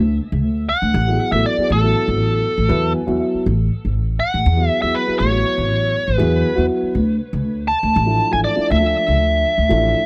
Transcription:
Already playing: D2
0.32 C#2
0.44 D2
0.69 F#5
0.82 D2
0.94 A1
1.07 F#3 B3 E4 G#4
1.32 A1 F#3 B3 E4 A4 E5
1.46 D5
1.58 F#3 B3 E4 G#4, muted upright bass stroke
1.70 A1 A4
1.81 F#3 B3 E4 A4
2.08 G#1
2.19 A1
2.58 A1
2.69 E2 F#3 B3 E4 B4
2.94 G#5
3.06 E2 F#3 B3 E4 F#4
3.19 E5
3.34 muted upright bass stroke
3.46 A1
3.85 G#1
3.97 A1
4.20 F#5
4.34 A1
4.46 E2
4.56 F#3 B3 E4 G#4
4.69 E5
4.81 E2 F#3 B3 E4 G#4 E5
4.95 B4
5.06 F#3 B3 E4 G#4, muted upright bass stroke
5.19 A1 C#5
5.31 F#3 B3 E4 F#4
5.58 G#1
5.70 A1
6.08 A1
6.17 E2 F#3 B3 E4 G#4 B4
6.55 E2 F#3 B3 E4 F#4
6.83 muted upright bass stroke
6.95 D2
7.33 C#2
7.45 D2
7.68 A5
7.83 D2
7.96 A1
8.06 F3 A3 D4 E4
8.31 A1 F3 A3 D4 E4 G#5
8.44 D5
8.55 F3 A3 D4 E4, muted upright bass stroke
8.71 D2 E5
8.79 F3 A3 D4 F4
9.08 C#2
9.20 D2
9.58 D2
9.69 A1 F3 A3 D4 E4

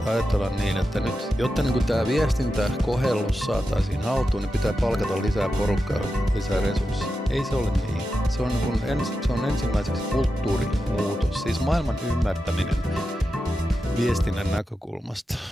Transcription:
Already playing: A3 C4 G4 D5 B5
0.07 open hi-hat
0.20 A1, closed hi-hat, high woodblock
0.32 kick, closed hi-hat
0.45 closed hi-hat
0.57 A1, open hi-hat
0.70 muted fingered electric bass stroke, closed hi-hat, high conga, low conga
0.82 A2, kick, snare, closed hi-hat
0.94 A1 G3 C4 D4 E4 B4, closed hi-hat, high conga
1.06 G3 C4 D4 E4 B4, open hi-hat, low conga, high woodblock
1.19 closed hi-hat
1.31 A1, kick, closed hi-hat
1.43 G3 C4 D4 E4 A4, closed hi-hat, high conga, high woodblock
1.55 A1, open hi-hat
1.68 A1, closed hi-hat
1.80 A2, kick, snare, closed hi-hat
1.92 E2 G3 C4 D4 E4 B4, closed hi-hat, high conga
2.05 muted fingered electric bass stroke, open hi-hat
2.17 A1, closed hi-hat, high woodblock
2.30 kick, closed hi-hat
2.42 closed hi-hat
2.54 A1, open hi-hat
2.66 muted fingered electric bass stroke, closed hi-hat, high conga, low conga
2.79 A2 G3 C4 D4 E4 B4, kick, snare, closed hi-hat
2.92 A1, closed hi-hat, high conga
3.04 G3 C4 D4 E4 B4, open hi-hat, low conga, high woodblock
3.17 closed hi-hat
3.29 G1 G3 F#5 B5, kick, closed hi-hat
3.41 closed hi-hat, high conga, high woodblock
3.54 G1, open hi-hat
3.66 G1, closed hi-hat
3.78 G2, kick, snare, closed hi-hat
3.91 D2, closed hi-hat, high conga
4.03 open hi-hat
4.16 G1, closed hi-hat, high woodblock
4.28 kick, closed hi-hat
4.41 closed hi-hat
4.53 G1, open hi-hat
4.65 closed hi-hat, high conga, low conga
4.78 G2, kick, snare, closed hi-hat
4.90 G1 A3 D4 F#4 G4 B4, closed hi-hat, high conga
5.03 A3 D4 F#4 G4 B4, open hi-hat, low conga, high woodblock
5.16 closed hi-hat
5.28 G1, kick, closed hi-hat
5.40 A3 D4 F#4 G4 A4, closed hi-hat, high conga, high woodblock
5.52 G1, open hi-hat
5.64 G1, closed hi-hat
5.77 G2, kick, snare, closed hi-hat
5.89 D2 A3 D4 F#4 G4 B4, closed hi-hat, high conga
6.02 muted fingered electric bass stroke, open hi-hat, low conga
6.14 G1, closed hi-hat, high woodblock
6.27 kick, closed hi-hat
6.40 open hi-hat
6.51 G1 A3 D4 F#4 G4 B4, open hi-hat
6.65 muted fingered electric bass stroke, closed hi-hat, high conga, low conga
6.76 G2, kick, snare, closed hi-hat
6.89 G1, closed hi-hat, high conga
7.00 G3 C4 D4 E4 C5, open hi-hat, low conga, high woodblock
7.14 closed hi-hat
7.26 A1 A3 C4 G4 D5, kick, closed hi-hat
7.38 closed hi-hat, high conga, high woodblock
7.51 A1, open hi-hat
7.63 A1, closed hi-hat
7.75 A2, kick, snare, closed hi-hat
7.88 E2, closed hi-hat, high conga
7.99 open hi-hat
8.13 A1, closed hi-hat, high woodblock
8.25 kick, closed hi-hat
8.37 closed hi-hat
8.50 A1, open hi-hat
8.63 muted fingered electric bass stroke, closed hi-hat, high conga, low conga
8.75 A2, kick, snare, closed hi-hat
8.87 A1 G3 C4 D4 E4 B4, closed hi-hat, high conga
8.99 G3 C4 D4 E4 B4, open hi-hat, low conga, high woodblock
9.12 closed hi-hat
9.24 A1, kick, closed hi-hat
9.36 G3 C4 D4 E4 A4, closed hi-hat, high conga, high woodblock
9.49 A1, open hi-hat
9.62 A1, closed hi-hat
9.74 A2, kick, snare, closed hi-hat
9.86 E2 G3 C4 D4 E4 B4, closed hi-hat, high conga
9.99 muted fingered electric bass stroke, open hi-hat
10.11 A1, closed hi-hat, high woodblock
10.24 kick, closed hi-hat
10.36 closed hi-hat
10.48 A1, open hi-hat
10.61 closed hi-hat, high conga, low conga
10.72 A2 G3 C4 D4 E4 B4, kick, snare, closed hi-hat
10.86 A1, closed hi-hat, high conga
10.97 G3 C4 D4 E4 B4, open hi-hat, low conga, high woodblock
11.11 closed hi-hat
11.22 E2 E4 E5, kick, closed hi-hat
11.35 closed hi-hat, high conga, high woodblock
11.47 E2, open hi-hat
11.60 E2, closed hi-hat
11.72 E1, kick, snare, closed hi-hat
11.85 B1, closed hi-hat, high conga
11.97 open hi-hat
12.09 E2, closed hi-hat, high woodblock
12.22 kick, closed hi-hat
12.35 closed hi-hat
12.46 E2, open hi-hat
12.59 muted fingered electric bass stroke, closed hi-hat, high conga, low conga
12.71 E1, kick, snare, closed hi-hat
12.84 E2 G3 D4 E4 F#4 B4, closed hi-hat, high conga
12.96 G3 D4 E4 F#4 B4, open hi-hat, low conga, high woodblock
13.09 closed hi-hat
13.20 E2, kick, closed hi-hat
13.33 G3 D4 E4 F#4 A4, closed hi-hat, high conga, high woodblock
13.45 E2, open hi-hat
13.58 E2, closed hi-hat
13.70 E1, kick, snare, closed hi-hat
13.83 B1 G3 D4 E4 F#4 B4, open hi-hat, high conga
13.96 open hi-hat
14.08 E2, closed hi-hat, high woodblock
14.21 kick, closed hi-hat
14.33 open hi-hat
14.45 E2, open hi-hat

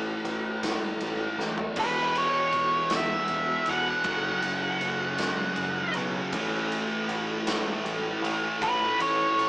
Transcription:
Already playing: A1 A2 E3 A3
0.24 A1, ride
0.63 A2 E3 A3, kick, snare, ride
1.00 A1, ride
1.38 A1, snare
1.58 floor tom
1.76 E1 E2 B2 E3 B4, kick, ride, crash
2.15 C#5, ride
2.52 E1, ride
2.90 E1 E2 B2 E3, snare, ride
2.96 E5
3.28 E1, ride
3.66 E1 B2 E3, ride
3.70 E2 F#5
4.04 F#1 F#2 C#3 F#3, kick, ride
4.42 F#1, ride
4.81 F#1, ride
5.18 C#3 F#3, kick, snare, ride
5.23 F#2
5.56 F#1, ride
5.94 B1 C#3 F#3, ride
5.98 F#2
6.32 A1 A2 E3 A3, kick, ride
6.72 ride
7.09 A1, ride
7.47 A1 E3 A3, snare, ride
7.51 A2
7.84 A1, ride
8.22 A1 E3 A3, ride
8.27 A2
8.61 A1 A2 E3 A3 B4, kick, ride
8.99 A1 C#5, ride
9.36 A1, ride

